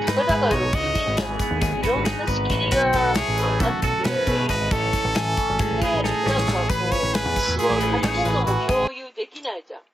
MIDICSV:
0, 0, Header, 1, 6, 480
1, 0, Start_track
1, 0, Tempo, 441826
1, 796, Time_signature, 9, 3, 24, 8
1, 9644, End_track
2, 0, Start_track
2, 0, Title_t, "Clean electric guitar"
2, 0, Program_c, 0, 27
2, 78, Note_on_c, 0, 71, 84
2, 315, Note_on_c, 0, 68, 84
2, 317, Note_off_c, 0, 71, 0
2, 552, Note_on_c, 0, 75, 78
2, 556, Note_off_c, 0, 68, 0
2, 792, Note_off_c, 0, 75, 0
2, 792, Note_on_c, 0, 73, 85
2, 1269, Note_off_c, 0, 73, 0
2, 1273, Note_on_c, 0, 68, 75
2, 1739, Note_off_c, 0, 68, 0
2, 1752, Note_on_c, 0, 68, 98
2, 1981, Note_off_c, 0, 68, 0
2, 1985, Note_on_c, 0, 71, 76
2, 2223, Note_off_c, 0, 71, 0
2, 2227, Note_on_c, 0, 68, 84
2, 2464, Note_off_c, 0, 68, 0
2, 2468, Note_on_c, 0, 71, 85
2, 2948, Note_on_c, 0, 66, 85
2, 2951, Note_off_c, 0, 71, 0
2, 3431, Note_off_c, 0, 66, 0
2, 3441, Note_on_c, 0, 73, 76
2, 3677, Note_off_c, 0, 73, 0
2, 3685, Note_on_c, 0, 71, 78
2, 3906, Note_off_c, 0, 71, 0
2, 3911, Note_on_c, 0, 69, 96
2, 4393, Note_off_c, 0, 69, 0
2, 4400, Note_on_c, 0, 71, 86
2, 4638, Note_off_c, 0, 71, 0
2, 4638, Note_on_c, 0, 68, 87
2, 4877, Note_off_c, 0, 68, 0
2, 4884, Note_on_c, 0, 75, 74
2, 5117, Note_off_c, 0, 75, 0
2, 5117, Note_on_c, 0, 73, 89
2, 5596, Note_off_c, 0, 73, 0
2, 5600, Note_on_c, 0, 80, 84
2, 6078, Note_off_c, 0, 80, 0
2, 6086, Note_on_c, 0, 68, 94
2, 6327, Note_off_c, 0, 68, 0
2, 6327, Note_on_c, 0, 71, 72
2, 6557, Note_off_c, 0, 71, 0
2, 6561, Note_on_c, 0, 69, 80
2, 6799, Note_off_c, 0, 69, 0
2, 6799, Note_on_c, 0, 73, 81
2, 7273, Note_on_c, 0, 71, 86
2, 7278, Note_off_c, 0, 73, 0
2, 7754, Note_on_c, 0, 68, 82
2, 7755, Note_off_c, 0, 71, 0
2, 7995, Note_off_c, 0, 68, 0
2, 8478, Note_on_c, 0, 71, 73
2, 8717, Note_off_c, 0, 71, 0
2, 8723, Note_on_c, 0, 73, 75
2, 8960, Note_off_c, 0, 73, 0
2, 8969, Note_on_c, 0, 71, 84
2, 9440, Note_off_c, 0, 71, 0
2, 9444, Note_on_c, 0, 75, 84
2, 9644, Note_off_c, 0, 75, 0
2, 9644, End_track
3, 0, Start_track
3, 0, Title_t, "Trumpet"
3, 0, Program_c, 1, 56
3, 91, Note_on_c, 1, 71, 85
3, 564, Note_on_c, 1, 73, 91
3, 581, Note_off_c, 1, 71, 0
3, 810, Note_on_c, 1, 75, 106
3, 827, Note_off_c, 1, 73, 0
3, 1342, Note_off_c, 1, 75, 0
3, 2956, Note_on_c, 1, 71, 107
3, 3063, Note_off_c, 1, 71, 0
3, 3198, Note_on_c, 1, 69, 97
3, 3419, Note_off_c, 1, 69, 0
3, 3443, Note_on_c, 1, 68, 105
3, 3886, Note_off_c, 1, 68, 0
3, 3930, Note_on_c, 1, 66, 92
3, 4146, Note_off_c, 1, 66, 0
3, 4161, Note_on_c, 1, 69, 97
3, 4392, Note_on_c, 1, 71, 105
3, 4408, Note_off_c, 1, 69, 0
3, 4874, Note_off_c, 1, 71, 0
3, 4878, Note_on_c, 1, 71, 96
3, 5123, Note_on_c, 1, 69, 99
3, 5140, Note_off_c, 1, 71, 0
3, 6320, Note_off_c, 1, 69, 0
3, 6330, Note_on_c, 1, 68, 84
3, 6547, Note_off_c, 1, 68, 0
3, 6556, Note_on_c, 1, 68, 94
3, 7273, Note_on_c, 1, 71, 99
3, 7289, Note_off_c, 1, 68, 0
3, 7514, Note_on_c, 1, 73, 102
3, 7530, Note_off_c, 1, 71, 0
3, 7758, Note_on_c, 1, 71, 100
3, 7774, Note_off_c, 1, 73, 0
3, 8226, Note_off_c, 1, 71, 0
3, 8233, Note_on_c, 1, 68, 91
3, 8681, Note_off_c, 1, 68, 0
3, 8711, Note_on_c, 1, 68, 93
3, 9160, Note_off_c, 1, 68, 0
3, 9180, Note_on_c, 1, 66, 85
3, 9444, Note_on_c, 1, 68, 90
3, 9460, Note_off_c, 1, 66, 0
3, 9644, Note_off_c, 1, 68, 0
3, 9644, End_track
4, 0, Start_track
4, 0, Title_t, "Clean electric guitar"
4, 0, Program_c, 2, 27
4, 0, Note_on_c, 2, 44, 67
4, 0, Note_on_c, 2, 59, 59
4, 0, Note_on_c, 2, 66, 63
4, 86, Note_on_c, 2, 63, 61
4, 323, Note_off_c, 2, 59, 0
4, 327, Note_on_c, 2, 59, 61
4, 553, Note_off_c, 2, 44, 0
4, 564, Note_on_c, 2, 44, 70
4, 570, Note_off_c, 2, 66, 0
4, 574, Note_on_c, 2, 66, 51
4, 772, Note_off_c, 2, 44, 0
4, 772, Note_off_c, 2, 63, 0
4, 798, Note_on_c, 2, 44, 76
4, 806, Note_off_c, 2, 66, 0
4, 811, Note_on_c, 2, 66, 68
4, 1038, Note_off_c, 2, 59, 0
4, 1042, Note_on_c, 2, 57, 62
4, 1173, Note_off_c, 2, 57, 0
4, 1173, Note_on_c, 2, 59, 55
4, 1285, Note_on_c, 2, 52, 64
4, 1524, Note_off_c, 2, 59, 0
4, 1535, Note_on_c, 2, 59, 58
4, 1756, Note_off_c, 2, 44, 0
4, 1769, Note_on_c, 2, 44, 66
4, 1992, Note_off_c, 2, 66, 0
4, 2005, Note_on_c, 2, 66, 62
4, 2247, Note_on_c, 2, 63, 63
4, 2476, Note_off_c, 2, 59, 0
4, 2481, Note_on_c, 2, 59, 57
4, 2709, Note_off_c, 2, 44, 0
4, 2716, Note_off_c, 2, 66, 0
4, 2722, Note_on_c, 2, 44, 74
4, 2729, Note_on_c, 2, 66, 61
4, 2929, Note_off_c, 2, 44, 0
4, 2932, Note_off_c, 2, 63, 0
4, 2962, Note_off_c, 2, 66, 0
4, 2967, Note_on_c, 2, 47, 73
4, 2976, Note_on_c, 2, 66, 67
4, 3208, Note_off_c, 2, 59, 0
4, 3212, Note_on_c, 2, 57, 60
4, 3441, Note_off_c, 2, 47, 0
4, 3441, Note_off_c, 2, 52, 0
4, 3446, Note_on_c, 2, 52, 67
4, 3683, Note_off_c, 2, 57, 0
4, 3687, Note_on_c, 2, 57, 59
4, 3912, Note_on_c, 2, 42, 63
4, 4155, Note_off_c, 2, 66, 0
4, 4168, Note_on_c, 2, 66, 67
4, 4409, Note_on_c, 2, 61, 59
4, 4643, Note_off_c, 2, 57, 0
4, 4647, Note_on_c, 2, 57, 57
4, 4870, Note_off_c, 2, 66, 0
4, 4874, Note_off_c, 2, 42, 0
4, 4880, Note_on_c, 2, 47, 65
4, 4890, Note_on_c, 2, 66, 50
4, 5119, Note_off_c, 2, 47, 0
4, 5119, Note_off_c, 2, 66, 0
4, 5120, Note_on_c, 2, 45, 75
4, 5128, Note_off_c, 2, 52, 0
4, 5132, Note_on_c, 2, 52, 67
4, 5135, Note_off_c, 2, 57, 0
4, 5139, Note_off_c, 2, 61, 0
4, 5139, Note_on_c, 2, 61, 58
4, 5143, Note_on_c, 2, 63, 64
4, 5366, Note_off_c, 2, 61, 0
4, 5378, Note_on_c, 2, 61, 56
4, 5585, Note_off_c, 2, 52, 0
4, 5598, Note_on_c, 2, 52, 63
4, 5832, Note_off_c, 2, 61, 0
4, 5845, Note_on_c, 2, 61, 61
4, 6060, Note_off_c, 2, 45, 0
4, 6073, Note_on_c, 2, 45, 67
4, 6304, Note_off_c, 2, 63, 0
4, 6317, Note_on_c, 2, 63, 56
4, 6550, Note_off_c, 2, 63, 0
4, 6563, Note_on_c, 2, 63, 60
4, 6785, Note_off_c, 2, 61, 0
4, 6798, Note_on_c, 2, 61, 59
4, 7007, Note_off_c, 2, 45, 0
4, 7020, Note_on_c, 2, 45, 68
4, 7038, Note_on_c, 2, 69, 61
4, 7240, Note_off_c, 2, 45, 0
4, 7248, Note_off_c, 2, 69, 0
4, 7249, Note_off_c, 2, 61, 0
4, 7252, Note_off_c, 2, 63, 0
4, 7277, Note_on_c, 2, 45, 68
4, 7288, Note_on_c, 2, 68, 69
4, 7537, Note_on_c, 2, 61, 55
4, 7767, Note_off_c, 2, 68, 0
4, 7772, Note_on_c, 2, 68, 61
4, 8007, Note_on_c, 2, 64, 59
4, 8236, Note_off_c, 2, 45, 0
4, 8240, Note_on_c, 2, 45, 59
4, 8476, Note_off_c, 2, 52, 0
4, 8489, Note_on_c, 2, 52, 58
4, 8719, Note_off_c, 2, 61, 0
4, 8732, Note_on_c, 2, 61, 58
4, 8956, Note_off_c, 2, 52, 0
4, 8969, Note_on_c, 2, 52, 59
4, 9189, Note_off_c, 2, 45, 0
4, 9193, Note_off_c, 2, 64, 0
4, 9202, Note_on_c, 2, 45, 70
4, 9206, Note_on_c, 2, 64, 53
4, 9410, Note_off_c, 2, 45, 0
4, 9413, Note_off_c, 2, 64, 0
4, 9415, Note_off_c, 2, 61, 0
4, 9415, Note_off_c, 2, 68, 0
4, 9432, Note_on_c, 2, 45, 72
4, 9438, Note_on_c, 2, 64, 69
4, 9644, Note_off_c, 2, 45, 0
4, 9644, Note_off_c, 2, 52, 0
4, 9644, Note_off_c, 2, 64, 0
4, 9644, End_track
5, 0, Start_track
5, 0, Title_t, "Picked electric bass"
5, 0, Program_c, 3, 34
5, 84, Note_on_c, 3, 44, 92
5, 179, Note_off_c, 3, 44, 0
5, 318, Note_on_c, 3, 44, 84
5, 513, Note_off_c, 3, 44, 0
5, 561, Note_on_c, 3, 35, 98
5, 755, Note_off_c, 3, 35, 0
5, 796, Note_on_c, 3, 37, 80
5, 992, Note_off_c, 3, 37, 0
5, 1160, Note_on_c, 3, 32, 80
5, 1256, Note_off_c, 3, 32, 0
5, 1278, Note_on_c, 3, 32, 97
5, 1472, Note_off_c, 3, 32, 0
5, 1636, Note_on_c, 3, 39, 92
5, 1734, Note_off_c, 3, 39, 0
5, 1759, Note_on_c, 3, 39, 95
5, 1855, Note_off_c, 3, 39, 0
5, 1874, Note_on_c, 3, 32, 86
5, 1972, Note_off_c, 3, 32, 0
5, 2119, Note_on_c, 3, 32, 91
5, 2313, Note_off_c, 3, 32, 0
5, 2478, Note_on_c, 3, 32, 79
5, 2672, Note_off_c, 3, 32, 0
5, 2721, Note_on_c, 3, 33, 81
5, 2914, Note_off_c, 3, 33, 0
5, 2955, Note_on_c, 3, 35, 103
5, 3150, Note_off_c, 3, 35, 0
5, 3200, Note_on_c, 3, 35, 86
5, 3491, Note_off_c, 3, 35, 0
5, 3563, Note_on_c, 3, 33, 79
5, 3918, Note_off_c, 3, 33, 0
5, 3918, Note_on_c, 3, 35, 94
5, 4015, Note_off_c, 3, 35, 0
5, 4158, Note_on_c, 3, 35, 81
5, 4254, Note_off_c, 3, 35, 0
5, 4401, Note_on_c, 3, 47, 93
5, 4496, Note_off_c, 3, 47, 0
5, 4641, Note_on_c, 3, 47, 83
5, 4834, Note_off_c, 3, 47, 0
5, 4883, Note_on_c, 3, 32, 97
5, 5076, Note_off_c, 3, 32, 0
5, 5123, Note_on_c, 3, 33, 88
5, 5316, Note_off_c, 3, 33, 0
5, 5480, Note_on_c, 3, 33, 89
5, 5576, Note_off_c, 3, 33, 0
5, 5605, Note_on_c, 3, 33, 97
5, 5797, Note_off_c, 3, 33, 0
5, 5967, Note_on_c, 3, 32, 92
5, 6061, Note_off_c, 3, 32, 0
5, 6077, Note_on_c, 3, 32, 91
5, 6175, Note_off_c, 3, 32, 0
5, 6200, Note_on_c, 3, 33, 86
5, 6296, Note_off_c, 3, 33, 0
5, 6448, Note_on_c, 3, 33, 85
5, 6639, Note_off_c, 3, 33, 0
5, 6800, Note_on_c, 3, 33, 76
5, 6994, Note_off_c, 3, 33, 0
5, 7036, Note_on_c, 3, 33, 81
5, 7232, Note_off_c, 3, 33, 0
5, 7278, Note_on_c, 3, 33, 91
5, 7474, Note_off_c, 3, 33, 0
5, 7633, Note_on_c, 3, 33, 94
5, 7880, Note_off_c, 3, 33, 0
5, 7880, Note_on_c, 3, 40, 78
5, 7977, Note_off_c, 3, 40, 0
5, 8124, Note_on_c, 3, 40, 87
5, 8219, Note_off_c, 3, 40, 0
5, 8361, Note_on_c, 3, 33, 71
5, 8653, Note_off_c, 3, 33, 0
5, 8722, Note_on_c, 3, 33, 97
5, 8916, Note_off_c, 3, 33, 0
5, 8957, Note_on_c, 3, 33, 83
5, 9152, Note_off_c, 3, 33, 0
5, 9197, Note_on_c, 3, 33, 83
5, 9295, Note_off_c, 3, 33, 0
5, 9443, Note_on_c, 3, 33, 98
5, 9636, Note_off_c, 3, 33, 0
5, 9644, End_track
6, 0, Start_track
6, 0, Title_t, "Drums"
6, 76, Note_on_c, 9, 42, 89
6, 87, Note_on_c, 9, 38, 104
6, 185, Note_off_c, 9, 42, 0
6, 196, Note_off_c, 9, 38, 0
6, 314, Note_on_c, 9, 42, 63
6, 317, Note_on_c, 9, 36, 76
6, 325, Note_on_c, 9, 38, 32
6, 423, Note_off_c, 9, 42, 0
6, 426, Note_off_c, 9, 36, 0
6, 433, Note_off_c, 9, 38, 0
6, 550, Note_on_c, 9, 42, 65
6, 555, Note_on_c, 9, 36, 78
6, 561, Note_on_c, 9, 38, 33
6, 659, Note_off_c, 9, 42, 0
6, 664, Note_off_c, 9, 36, 0
6, 670, Note_off_c, 9, 38, 0
6, 791, Note_on_c, 9, 42, 89
6, 794, Note_on_c, 9, 36, 119
6, 900, Note_off_c, 9, 42, 0
6, 903, Note_off_c, 9, 36, 0
6, 1034, Note_on_c, 9, 42, 62
6, 1036, Note_on_c, 9, 36, 79
6, 1143, Note_off_c, 9, 42, 0
6, 1145, Note_off_c, 9, 36, 0
6, 1272, Note_on_c, 9, 42, 89
6, 1282, Note_on_c, 9, 38, 105
6, 1380, Note_off_c, 9, 42, 0
6, 1391, Note_off_c, 9, 38, 0
6, 1515, Note_on_c, 9, 36, 75
6, 1515, Note_on_c, 9, 42, 66
6, 1526, Note_on_c, 9, 38, 35
6, 1624, Note_off_c, 9, 36, 0
6, 1624, Note_off_c, 9, 42, 0
6, 1635, Note_off_c, 9, 38, 0
6, 1753, Note_on_c, 9, 42, 90
6, 1756, Note_on_c, 9, 36, 116
6, 1764, Note_on_c, 9, 38, 37
6, 1862, Note_off_c, 9, 42, 0
6, 1865, Note_off_c, 9, 36, 0
6, 1873, Note_off_c, 9, 38, 0
6, 1991, Note_on_c, 9, 42, 69
6, 1995, Note_on_c, 9, 36, 67
6, 2002, Note_on_c, 9, 38, 35
6, 2100, Note_off_c, 9, 42, 0
6, 2104, Note_off_c, 9, 36, 0
6, 2111, Note_off_c, 9, 38, 0
6, 2230, Note_on_c, 9, 42, 97
6, 2241, Note_on_c, 9, 38, 108
6, 2338, Note_off_c, 9, 42, 0
6, 2349, Note_off_c, 9, 38, 0
6, 2471, Note_on_c, 9, 42, 72
6, 2474, Note_on_c, 9, 36, 74
6, 2580, Note_off_c, 9, 42, 0
6, 2583, Note_off_c, 9, 36, 0
6, 2712, Note_on_c, 9, 42, 72
6, 2715, Note_on_c, 9, 36, 80
6, 2722, Note_on_c, 9, 38, 34
6, 2820, Note_off_c, 9, 42, 0
6, 2823, Note_off_c, 9, 36, 0
6, 2831, Note_off_c, 9, 38, 0
6, 2945, Note_on_c, 9, 42, 95
6, 2953, Note_on_c, 9, 36, 110
6, 3054, Note_off_c, 9, 42, 0
6, 3062, Note_off_c, 9, 36, 0
6, 3182, Note_on_c, 9, 42, 69
6, 3192, Note_on_c, 9, 36, 82
6, 3290, Note_off_c, 9, 42, 0
6, 3301, Note_off_c, 9, 36, 0
6, 3417, Note_on_c, 9, 42, 99
6, 3428, Note_on_c, 9, 38, 112
6, 3526, Note_off_c, 9, 42, 0
6, 3537, Note_off_c, 9, 38, 0
6, 3667, Note_on_c, 9, 42, 69
6, 3776, Note_off_c, 9, 42, 0
6, 3910, Note_on_c, 9, 42, 101
6, 3914, Note_on_c, 9, 36, 109
6, 4019, Note_off_c, 9, 42, 0
6, 4022, Note_off_c, 9, 36, 0
6, 4152, Note_on_c, 9, 42, 64
6, 4155, Note_on_c, 9, 36, 71
6, 4260, Note_off_c, 9, 42, 0
6, 4264, Note_off_c, 9, 36, 0
6, 4393, Note_on_c, 9, 42, 85
6, 4403, Note_on_c, 9, 38, 114
6, 4501, Note_off_c, 9, 42, 0
6, 4512, Note_off_c, 9, 38, 0
6, 4637, Note_on_c, 9, 42, 64
6, 4638, Note_on_c, 9, 36, 74
6, 4746, Note_off_c, 9, 42, 0
6, 4747, Note_off_c, 9, 36, 0
6, 4877, Note_on_c, 9, 42, 63
6, 4879, Note_on_c, 9, 36, 77
6, 4986, Note_off_c, 9, 42, 0
6, 4988, Note_off_c, 9, 36, 0
6, 5116, Note_on_c, 9, 42, 86
6, 5119, Note_on_c, 9, 36, 119
6, 5225, Note_off_c, 9, 42, 0
6, 5228, Note_off_c, 9, 36, 0
6, 5358, Note_on_c, 9, 42, 63
6, 5359, Note_on_c, 9, 36, 82
6, 5369, Note_on_c, 9, 38, 32
6, 5467, Note_off_c, 9, 36, 0
6, 5467, Note_off_c, 9, 42, 0
6, 5478, Note_off_c, 9, 38, 0
6, 5594, Note_on_c, 9, 42, 86
6, 5604, Note_on_c, 9, 38, 101
6, 5702, Note_off_c, 9, 42, 0
6, 5713, Note_off_c, 9, 38, 0
6, 5836, Note_on_c, 9, 42, 62
6, 5838, Note_on_c, 9, 36, 78
6, 5945, Note_off_c, 9, 42, 0
6, 5946, Note_off_c, 9, 36, 0
6, 6074, Note_on_c, 9, 42, 96
6, 6078, Note_on_c, 9, 36, 112
6, 6085, Note_on_c, 9, 38, 37
6, 6182, Note_off_c, 9, 42, 0
6, 6187, Note_off_c, 9, 36, 0
6, 6193, Note_off_c, 9, 38, 0
6, 6318, Note_on_c, 9, 36, 72
6, 6319, Note_on_c, 9, 42, 64
6, 6427, Note_off_c, 9, 36, 0
6, 6427, Note_off_c, 9, 42, 0
6, 6565, Note_on_c, 9, 38, 60
6, 6674, Note_off_c, 9, 38, 0
6, 6810, Note_on_c, 9, 38, 70
6, 6919, Note_off_c, 9, 38, 0
6, 6928, Note_on_c, 9, 38, 64
6, 7036, Note_off_c, 9, 38, 0
6, 7041, Note_on_c, 9, 38, 90
6, 7150, Note_off_c, 9, 38, 0
6, 7273, Note_on_c, 9, 42, 105
6, 7275, Note_on_c, 9, 36, 115
6, 7382, Note_off_c, 9, 42, 0
6, 7384, Note_off_c, 9, 36, 0
6, 7513, Note_on_c, 9, 42, 66
6, 7516, Note_on_c, 9, 36, 75
6, 7622, Note_off_c, 9, 42, 0
6, 7624, Note_off_c, 9, 36, 0
6, 7757, Note_on_c, 9, 42, 90
6, 7768, Note_on_c, 9, 38, 106
6, 7865, Note_off_c, 9, 42, 0
6, 7876, Note_off_c, 9, 38, 0
6, 7999, Note_on_c, 9, 36, 74
6, 8000, Note_on_c, 9, 42, 65
6, 8011, Note_on_c, 9, 38, 35
6, 8107, Note_off_c, 9, 36, 0
6, 8108, Note_off_c, 9, 42, 0
6, 8119, Note_off_c, 9, 38, 0
6, 8245, Note_on_c, 9, 42, 95
6, 8353, Note_off_c, 9, 42, 0
6, 8481, Note_on_c, 9, 42, 63
6, 8589, Note_off_c, 9, 42, 0
6, 8722, Note_on_c, 9, 42, 83
6, 8733, Note_on_c, 9, 38, 110
6, 8831, Note_off_c, 9, 42, 0
6, 8842, Note_off_c, 9, 38, 0
6, 8964, Note_on_c, 9, 42, 61
6, 9073, Note_off_c, 9, 42, 0
6, 9202, Note_on_c, 9, 42, 62
6, 9310, Note_off_c, 9, 42, 0
6, 9440, Note_on_c, 9, 36, 115
6, 9440, Note_on_c, 9, 42, 93
6, 9548, Note_off_c, 9, 36, 0
6, 9549, Note_off_c, 9, 42, 0
6, 9644, End_track
0, 0, End_of_file